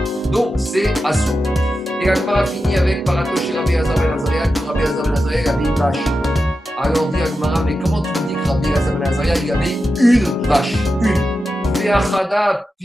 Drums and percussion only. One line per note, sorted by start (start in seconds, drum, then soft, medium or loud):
0.05 open hi-hat medium
0.05 tambourine medium
0.24 closed hi-hat medium
0.35 closed hi-hat medium
0.35 tambourine medium
0.66 closed hi-hat medium
0.66 tambourine medium
0.84 closed hi-hat soft
0.96 snare loud
0.96 clap loud
0.96 closed hi-hat medium
0.96 tambourine medium
1.14 kick loud
1.26 closed hi-hat medium
1.26 tambourine medium
1.45 closed hi-hat medium
1.56 kick loud
1.56 closed hi-hat medium
1.56 tambourine medium
1.86 closed hi-hat medium
2.05 closed hi-hat soft
2.16 snare loud
2.16 clap medium
2.16 closed hi-hat medium
2.16 tambourine loud
2.46 open hi-hat medium
2.46 tambourine medium
2.65 kick loud
2.65 closed hi-hat medium
2.76 kick loud
2.76 closed hi-hat medium
2.76 tambourine medium
3.06 kick medium
3.06 closed hi-hat medium
3.06 tambourine medium
3.25 closed hi-hat medium
3.37 snare loud
3.37 clap loud
3.37 closed hi-hat medium
3.37 tambourine medium
3.66 kick loud
3.66 closed hi-hat medium
3.66 tambourine medium
3.85 closed hi-hat medium
3.96 kick loud
3.96 closed hi-hat medium
3.96 tambourine medium
4.26 kick medium
4.26 closed hi-hat medium
4.45 kick medium
4.45 closed hi-hat soft
4.56 snare loud
4.56 clap loud
4.56 closed hi-hat medium
4.56 tambourine loud
4.86 closed hi-hat medium
4.86 tambourine medium
5.04 closed hi-hat medium
5.16 kick loud
5.16 closed hi-hat medium
5.16 tambourine medium
5.46 snare medium
5.46 closed hi-hat medium
5.46 tambourine medium
5.65 closed hi-hat medium
5.76 snare medium
5.76 closed hi-hat medium
5.95 snare medium
6.06 snare loud
6.06 closed hi-hat medium
6.24 snare loud
6.24 closed hi-hat medium
6.36 kick loud
6.36 closed hi-hat medium
6.36 tambourine medium
6.66 closed hi-hat medium
6.84 closed hi-hat medium
6.96 snare loud
6.96 clap medium
6.96 closed hi-hat medium
6.96 tambourine loud
7.25 open hi-hat medium
7.25 tambourine medium
7.44 kick medium
7.44 closed hi-hat medium
7.55 kick loud
7.55 closed hi-hat medium
7.55 tambourine medium
7.85 kick medium
7.85 closed hi-hat medium
7.85 tambourine medium
8.04 closed hi-hat medium
8.15 snare loud
8.15 clap medium
8.15 closed hi-hat medium
8.15 tambourine medium
8.45 kick loud
8.45 closed hi-hat medium
8.45 tambourine medium
8.64 closed hi-hat medium
8.75 kick loud
8.75 closed hi-hat medium
8.75 tambourine medium
9.05 kick medium
9.05 closed hi-hat medium
9.24 kick medium
9.24 closed hi-hat soft
9.35 snare loud
9.35 clap medium
9.35 closed hi-hat medium
9.35 tambourine loud
9.65 open hi-hat medium
9.65 tambourine medium
9.84 closed hi-hat medium
9.95 closed hi-hat medium
9.95 tambourine medium
10.25 closed hi-hat medium
10.25 tambourine medium
10.44 closed hi-hat medium
10.55 snare loud
10.55 clap loud
10.55 closed hi-hat medium
10.55 tambourine medium
10.74 kick medium
10.85 closed hi-hat medium
10.85 tambourine medium
11.04 closed hi-hat medium
11.15 kick loud
11.15 closed hi-hat medium
11.15 tambourine medium
11.46 closed hi-hat medium
11.64 closed hi-hat soft
11.75 snare loud
11.75 clap medium
11.75 closed hi-hat medium
11.75 tambourine loud
12.05 open hi-hat medium
12.05 tambourine medium